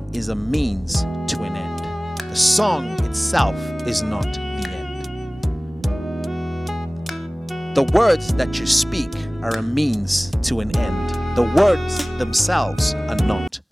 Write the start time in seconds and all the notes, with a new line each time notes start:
Already playing: G#1 E3 A3 B3 C#4 G#4
0.15 F#1, closed hi-hat
0.54 D#1, kick, closed hi-hat
0.89 E3 G#3
0.95 E2 B3 G#4 D#5, kick, closed hi-hat
1.00 E4
1.07 F#4
1.35 closed hi-hat
1.78 closed hi-hat
2.17 F#4, finger snap, closed hi-hat
2.59 closed hi-hat
2.98 D2 E4, kick, closed hi-hat
3.34 D#3 A3
3.39 D#2 B3 D#4, kick, closed hi-hat
3.43 C#4 F#4
3.79 closed hi-hat
4.21 C#2 F#4, kick, closed hi-hat
4.62 finger snap, closed hi-hat
5.04 B1, closed hi-hat
5.43 D#2, kick, closed hi-hat
5.80 E3 G3
5.84 E2 B3 D#4, kick, closed hi-hat
5.88 G#3 F#4 D#5
6.24 F#4, closed hi-hat
6.67 G#4, closed hi-hat
7.06 finger snap, closed hi-hat
7.10 E4
7.49 F#4, closed hi-hat
7.88 G#1 F#4, kick, closed hi-hat
8.24 E3 A3
8.29 A1 B3 C#4 E4, kick, closed hi-hat
8.36 G#4
8.69 closed hi-hat
9.13 G#1, closed hi-hat
9.51 finger snap, closed hi-hat
9.93 F#1, closed hi-hat
10.33 D#1, kick, closed hi-hat
10.70 E3 G#3 G#4
10.74 E1 B3 G#4 F#5 D#6, kick, closed hi-hat
10.78 D#4 F#4
11.14 closed hi-hat
11.57 F#4, closed hi-hat
11.96 snare, closed hi-hat
12.39 G#1, closed hi-hat
12.78 D2 D#4, kick, closed hi-hat
13.13 D#3 A3
13.19 D#2 B3 C#4 F#4 A4 D#5 C#6, kick, closed hi-hat
13.25 F#4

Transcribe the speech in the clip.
is a means to an end. The song itself is not the end. The words that you speak are a means to an end. The words themselves are not